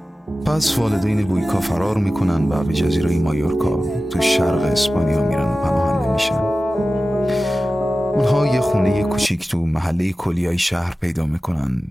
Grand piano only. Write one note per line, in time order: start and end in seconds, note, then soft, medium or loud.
0.27 0.63 C#2 soft
0.63 1.31 G#3 soft
0.63 1.31 C#4 soft
0.63 1.31 E4 soft
1.36 2.01 G#3 soft
1.36 2.01 C#4 soft
1.36 2.02 E4 soft
2.05 2.36 G#3 soft
2.05 2.36 C#4 soft
2.05 2.36 E4 soft
2.40 2.73 C#2 soft
2.73 3.40 A3 soft
2.73 3.40 C#4 soft
2.73 3.40 F#4 soft
3.44 4.14 A3 soft
3.44 4.14 C#4 soft
3.44 4.14 F#4 soft
4.18 4.52 A3 soft
4.18 4.52 C#4 soft
4.18 4.52 F#4 soft
4.54 4.92 C#2 soft
4.93 5.65 E4 soft
4.93 5.65 G#4 soft
4.93 5.65 C#5 soft
5.69 6.36 E4 soft
5.69 6.37 G#4 soft
5.69 6.37 C#5 soft
6.41 6.73 E4 soft
6.41 6.73 G#4 soft
6.41 6.73 C#5 soft
6.78 7.11 C2 soft
7.12 7.76 F#4 soft
7.12 7.76 G#4 soft
7.12 7.77 D#5 soft
7.80 8.45 F#4 soft
7.80 8.45 G#4 soft
7.80 8.45 D#5 soft
8.50 8.81 F#4 soft
8.50 8.82 G#4 soft
8.50 8.82 D#5 soft
8.85 9.20 C#2 soft
9.21 9.26 E4 soft
9.21 9.26 G#4 soft
9.21 9.26 C#5 soft